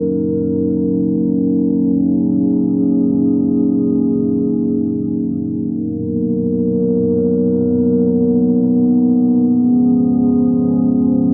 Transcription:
analog synth pad
Already playing: F#3 A#3 C#4 D#4 A#4
1.94 G#4
5.72 F#3 B3 A#4
9.50 F3 G#3 C#4 G#4

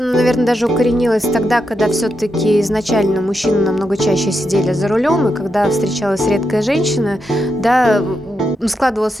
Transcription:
fm electric piano
0.14 E3 B3 D4 F#4 G4 A4
0.68 E3 B3 D4 F#4 G4 A4
1.23 E3 B3 D4 F#4 G4 A4
1.79 E3 B3 D4 F#4 G4 A4
2.34 E3 B3 D4 F#4 G4 A4
2.89 E3 B3 D4 F#4 G4 A4
3.44 E3 B3 D4 F#4 G4 A4
3.99 D3 B3 E4 F#4 A4
4.54 D3 B3 E4 F#4 A4
5.09 D3 B3 E4 F#4 A4
5.64 D3 B3 E4 F#4 A4
6.19 D3 B3 E4 F#4 A4
6.74 D3 B3 E4 F#4 A4
7.29 D3 B3 E4 F#4 A4
7.84 D3 B3 E4 F#4 A4
8.39 D3 B3 E4 F#4 A4

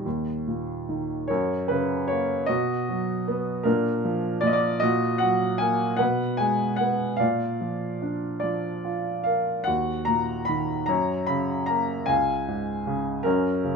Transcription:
grand piano
0.06 D#2
0.47 A#2
0.89 D#3
1.28 F#2 A#4 C#5
1.68 C#3 B4
2.08 A#3 C#5
2.46 B2 F#4 D#5
2.89 F#3
3.28 B3
3.63 A#2 D4 A#4
4.05 F3
4.41 A#2 D5
4.47 D#5
4.53 D5
4.80 A#2 F#4 D#5
5.18 F#3 F#5
5.58 A#3 G#5
5.97 B2 B4 F#5
6.37 G#3 G#5
6.76 F#5
6.80 B3
7.17 D5 F5
7.21 A#2
7.61 F3
8.02 D4
8.40 F3 D5
8.85 F4
9.24 A#4 F5
9.64 D#2 F#4 F#5
10.05 A#2 A#5
10.45 D#3 B5
10.86 F#2 C#5 A#5
11.27 C#3 B5
11.66 A#3 A#5
12.06 C#2 F5 G#5
12.48 G#2
12.87 C#3
13.23 F#2 C#4 A#4
13.64 C#3

